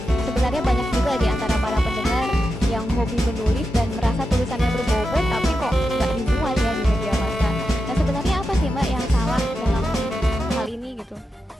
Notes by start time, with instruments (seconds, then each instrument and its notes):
0.07 upright bass D2, steel-string acoustic guitar D3 A3 C4 F#4 A4, tenor saxophone A3, kick, snare
0.17 snare
0.23 steel-string acoustic guitar C4 F#4 A4, muted upright bass stroke, snare
0.35 upright bass C#2, steel-string acoustic guitar A3 C4 F#4 A4, tenor saxophone C4, kick, snare, hi-hat pedal
0.49 tenor saxophone F#4, steel-string acoustic guitar A4
0.53 steel-string acoustic guitar C4 F#4, tenor saxophone E4, muted upright bass stroke, snare
0.64 upright bass C2, steel-string acoustic guitar D3 A3 C4 F#4 A4, tenor saxophone F#4, kick, snare
0.80 steel-string acoustic guitar C4 F#4 A4, muted upright bass stroke, snare
0.91 upright bass B1, steel-string acoustic guitar A3 C4 F#4 A4, tenor saxophone E4, kick, snare, hi-hat pedal
1.07 steel-string acoustic guitar C4 F#4 A4, snare
1.19 upright bass A1, steel-string acoustic guitar D3 A3 C4 F#4 A4, tenor saxophone D4, kick, snare
1.30 snare
1.36 steel-string acoustic guitar C4 F#4 A4, muted upright bass stroke, snare
1.48 upright bass C2, steel-string acoustic guitar A3 C4 F#4 A4, tenor saxophone D4, kick, snare, hi-hat pedal
1.63 steel-string acoustic guitar C4 F#4 A4, tenor saxophone E4, snare
1.76 upright bass D2, steel-string acoustic guitar D3 A3 C4 F#4 A4, tenor saxophone F#4, kick, snare
1.92 steel-string acoustic guitar C4 F#4 A4, snare
2.04 upright bass B1, steel-string acoustic guitar A3 C4 F#4 A4, tenor saxophone A4, kick, snare, hi-hat pedal
2.21 steel-string acoustic guitar C4 F#4 A4, tenor saxophone G4, muted upright bass stroke, snare
2.33 upright bass A1, steel-string acoustic guitar A2 E3 G3 C#4 E4 A4, kick, snare
2.42 snare
2.49 steel-string acoustic guitar G3 C#4 E4 A4, snare
2.60 upright bass G1, steel-string acoustic guitar G3 C#4 E4 A4, kick, snare, hi-hat pedal
2.77 steel-string acoustic guitar G3 C#4 E4 A4, muted upright bass stroke, snare
2.89 upright bass B1, steel-string acoustic guitar A2 E3 G3 C#4 E4 A4, kick, snare
3.05 steel-string acoustic guitar G3 C#4 E4 A4, snare
3.16 upright bass C#2, steel-string acoustic guitar G3 C#4 E4 A4, kick, snare, hi-hat pedal
3.33 steel-string acoustic guitar G3 C#4 E4 A4, muted upright bass stroke, snare
3.46 upright bass E2, steel-string acoustic guitar A2 E3 G3 C#4 E4 A4, kick, snare
3.55 snare
3.62 steel-string acoustic guitar G3 C#4 E4 A4, muted upright bass stroke, snare
3.73 upright bass G2, steel-string acoustic guitar G3 C#4 E4 A4, kick, snare, hi-hat pedal
3.91 steel-string acoustic guitar G3 C#4 E4 A4, muted upright bass stroke, snare
4.02 steel-string acoustic guitar A2 E3 G3 C#4 E4 A4, upright bass A2, kick, snare
4.20 steel-string acoustic guitar G3 C#4 E4 A4, muted upright bass stroke, snare
4.31 upright bass F#2, steel-string acoustic guitar G3 C#4 E4 A4, kick, snare, hi-hat pedal
4.47 steel-string acoustic guitar G3 C#4 E4 A4, snare
4.59 upright bass E2, steel-string acoustic guitar E3 G#3 D4 E4 B4, tenor saxophone B3, kick, snare
4.68 snare
4.75 steel-string acoustic guitar D4 E4 B4, muted upright bass stroke, snare
4.82 steel-string acoustic guitar G#3, snare
4.87 upright bass D2, steel-string acoustic guitar D4 E4 B4, tenor saxophone D4, kick, snare, hi-hat pedal
5.03 steel-string acoustic guitar D4 E4 B4, tenor saxophone E4, muted upright bass stroke, snare
5.15 upright bass B1, steel-string acoustic guitar E3 G#3 D4 E4 B4, tenor saxophone F#4, kick, snare
5.32 steel-string acoustic guitar D4 E4 B4, snare
5.43 upright bass C#2, steel-string acoustic guitar G#3 D4 E4 B4, tenor saxophone E4, kick, snare, hi-hat pedal
5.59 tenor saxophone D4, steel-string acoustic guitar D4 E4 B4, snare
5.70 upright bass D2, steel-string acoustic guitar D3 A3 C4 F#4 A4, tenor saxophone C4, kick, snare
5.80 snare
5.87 tenor saxophone C4, steel-string acoustic guitar C4 F#4 A4, snare
5.98 upright bass A1, steel-string acoustic guitar A3 C4 F#4 A4, kick, snare, hi-hat pedal
6.15 steel-string acoustic guitar C4 F#4 A4, snare
6.26 upright bass F#1, steel-string acoustic guitar D3 A3 C4 F#4 A4, tenor saxophone D4, kick, snare
6.43 tenor saxophone C4, steel-string acoustic guitar C4 F#4 A4, snare
6.54 upright bass G1, steel-string acoustic guitar A3 C4 F#4 A4, tenor saxophone D4, kick, snare, hi-hat pedal
6.71 steel-string acoustic guitar C4 F#4 A4, muted upright bass stroke, snare
6.82 upright bass A1, steel-string acoustic guitar A2 E3 G3 C#4 E4 A4, tenor saxophone A3, kick, snare
6.93 snare
6.99 steel-string acoustic guitar G3 C#4 E4 A4, snare
7.11 upright bass B1, steel-string acoustic guitar G3 C#4 E4 A4, kick, snare, hi-hat pedal
7.27 steel-string acoustic guitar G3 C#4 E4 A4, muted upright bass stroke, snare
7.39 upright bass C#2, steel-string acoustic guitar A2 E3 G3 C#4 E4 A4, kick, snare
7.56 steel-string acoustic guitar G3 C#4 E4 A4, snare
7.67 upright bass F2, steel-string acoustic guitar G3 C#4 E4 A4, kick, snare, hi-hat pedal
7.85 steel-string acoustic guitar G3 C#4 E4 A4, muted upright bass stroke, snare
7.96 upright bass E2, steel-string acoustic guitar A2 E3 G3 C#4 E4 A4, kick, snare
8.05 snare
8.13 steel-string acoustic guitar G3 C#4 E4 A4, snare
8.19 snare
8.24 upright bass D2, steel-string acoustic guitar G3 C#4 E4 A4, kick, snare, hi-hat pedal
8.41 steel-string acoustic guitar G3 C#4 E4 A4, muted upright bass stroke, snare
8.52 upright bass C#2, steel-string acoustic guitar A2 E3 G3 C#4 E4 A4, kick, snare
8.69 steel-string acoustic guitar G3 C#4 E4 A4, muted upright bass stroke
8.81 upright bass B1, steel-string acoustic guitar G3 C#4 E4 A4, kick, snare, hi-hat pedal
8.97 steel-string acoustic guitar G3 C#4 E4 A4, snare
9.09 upright bass A1, steel-string acoustic guitar A2 E3 G3 C#4 E4 A4, kick, snare, crash
9.18 snare
9.26 steel-string acoustic guitar G3 C#4 E4 A4, tenor saxophone E4, snare
9.37 steel-string acoustic guitar G3 C#4 E4 A4, tenor saxophone C4, snare, hi-hat pedal
9.54 steel-string acoustic guitar G3 C#4 E4 A4, tenor saxophone A3, muted upright bass stroke, snare
9.66 upright bass E1, steel-string acoustic guitar A2 E3 G3 C#4 E4 A4, tenor saxophone G3, kick, snare
9.74 snare
9.81 steel-string acoustic guitar G3 C#4 E4 A4, tenor saxophone E4, snare
9.93 steel-string acoustic guitar G3 C#4 E4 A4, tenor saxophone C4, snare, hi-hat pedal
10.09 steel-string acoustic guitar G3 C#4 E4 A4, tenor saxophone A3, muted upright bass stroke, snare
10.21 upright bass D2, steel-string acoustic guitar D3 A3 C4 F#4 A4, tenor saxophone A3, kick, snare
10.31 snare
10.37 steel-string acoustic guitar C4 F#4 A4, tenor saxophone E4, snare
10.49 steel-string acoustic guitar A3 C4 F#4 A4, tenor saxophone C4, snare, hi-hat pedal